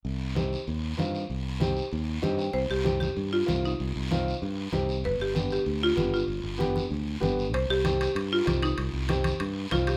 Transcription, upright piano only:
\new Staff \with { instrumentName = "Upright piano" } { \time 4/4 \key c \minor \tempo 4 = 192 r4 <c' ees' g'>8 r4. <c' ees' f'>8 r8 | r4 <c' ees' g'>8 r4. <c' ees' g' ees''>8 g''8 | r4 <c' ees' g'>8 r4. <c' ees' f'>8 r8 | r4 <c' ees' f'>8 r4. <c' ees' g'>8 r8 |
r4 <b d' g'>8 r4. <b d' g'>8 r8 | r4 <b d' g'>8 r4. <b d' g'>8 r8 | r4 <c' ees' g'>8 r4. <c' ees' g'>8 r8 | r4 <c' ees' g'>8 r4. <c' ees' f'>8 r8 | }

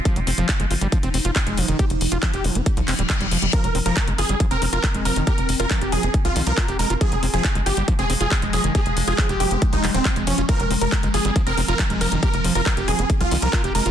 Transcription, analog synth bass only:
\new Staff \with { instrumentName = "Analog synth bass" } { \clef bass \time 4/4 \key f \minor \tempo 4 = 138 r16 f,,16 f,,16 f,,16 r16 g,,16 g,,16 g,,16 r16 f,,16 f,,16 f,,16 r16 f,,16 f,,16 f,,16 | r16 f,,16 f,,16 f,,16 r16 f,,16 f,,16 f,,16 r16 c,16 f,,16 ees,,16 r16 f,,16 f,,16 f,,16 | r16 f,,16 f,,16 f,,16 r16 g,,16 g,,16 g,,16 r16 f,,16 f,,16 f,,16 r16 f,,16 f,,16 f,,16 | r16 f,,16 f,,16 f,,16 r16 f,,16 f,,16 f,,16 r16 c,16 c,16 c,16 r16 f,,16 f,,16 f,,16 |
r16 f,,16 f,,16 f,,16 r16 g,,16 g,,16 g,,16 r16 f,,16 f,,16 f,,16 r16 f,,16 f,,16 f,,16 | r16 f,,16 f,,16 f,,16 r16 f,,16 f,,16 f,,16 r16 c,16 f,,16 ees,,16 r16 f,,16 f,,16 f,,16 | r16 f,,16 f,,16 f,,16 r16 g,,16 g,,16 g,,16 r16 f,,16 f,,16 f,,16 r16 f,,16 f,,16 f,,16 | r16 f,,16 f,,16 f,,16 r16 f,,16 f,,16 f,,16 r16 c,16 c,16 c,16 r16 f,,16 f,,16 f,,16 | }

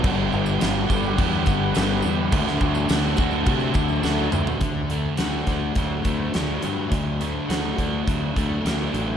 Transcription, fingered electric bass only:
\new Staff \with { instrumentName = "Fingered electric bass" } { \clef bass \time 4/4 \key d \major \tempo 4 = 104 g,,8 g,,8 g,,8 g,,8 e,8 g,,8 g,,8 e,8 | d,8 d,8 d,8 d,8 c8 d,8 d,8 d,8 | d,4 d,8 d,8 d,8 d,8 d,8 g,8 | d,4 d,8 d,8 d,8 d,8 d,8 a,,8 | }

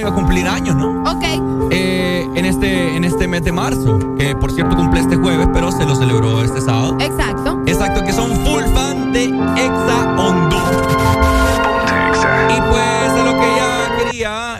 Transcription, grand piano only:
\new Staff \with { instrumentName = "Grand piano" } { \time 12/8 \key f \major \tempo 4. = 52 f,8 c'8 a'8 c8 a'8 c'8 c8 c'8 a'8 c8 a'8 c'8 | f,8 c8 a'8 c8 a'8 c'8 c8 c'8 a'8 c8 a'8 c'8 | f,8 c8 a'8 c''8 a''8 c''8 f,8 c8 a'8 c''8 a''8 c''8 | }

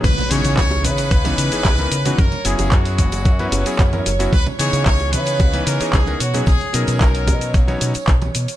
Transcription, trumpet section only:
\new Staff \with { instrumentName = "Trumpet section" } { \time 4/4 \key cis \dorian \tempo 4 = 112 b'8 cis''8 cis''8 b'2~ b'8 | ais'8 gis'8 fis'2~ fis'8 r8 | b'8 cis''8 cis''8 b'4 ais'8 gis'8 fis'8 | gis'4 ais'4 r2 | }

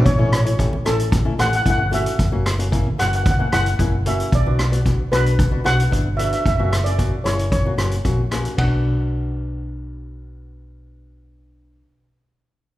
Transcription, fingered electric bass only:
\new Staff \with { instrumentName = "Fingered electric bass" } { \clef bass \time 4/4 \key b \minor \tempo 4 = 113 a,,16 a,,4~ a,,16 a,,4 a,,8 g,,4 | fis,,16 fis,,4~ fis,,16 fis,,4 fis,,8 fis,,4 | b,,16 b,,4~ b,,16 b,,4 b,,8 g,,4 | fis,,16 fis,,4~ fis,,16 fis,,4 fis,,8 ais,,4 |
b,,1~ | b,,1 | }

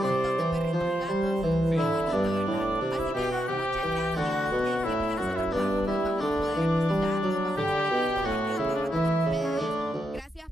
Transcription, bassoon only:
\new Staff \with { instrumentName = "Bassoon" } { \clef bass \time 3/4 \key c \major \tempo 4 = 88 c8 e8 f8 g8 e8 d8 | \key g \major g,8 a,8 c8 b,8 c8 e8 | d8 b,8 a,8 fis,8 g,8 g8 | d8 e8 g8 fis8 d8 b,8 |
a,8 cis8 e8 cis8 d8 d,8 | }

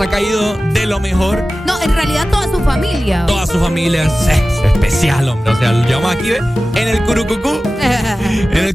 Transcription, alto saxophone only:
\new Staff \with { instrumentName = "Alto saxophone" } { \time 4/4 \key bes \major \tempo 4 = 166 a'4 g'4 r4. ees'8 | f'4 a'4 g'4 f'4 | r4. bes'8 c''4 ees''4 | d''4 bes'4 r4 a'4 |
bes'4 aes'8 r4. aes'4 | bes'4 g'8 r4. aes'4 | }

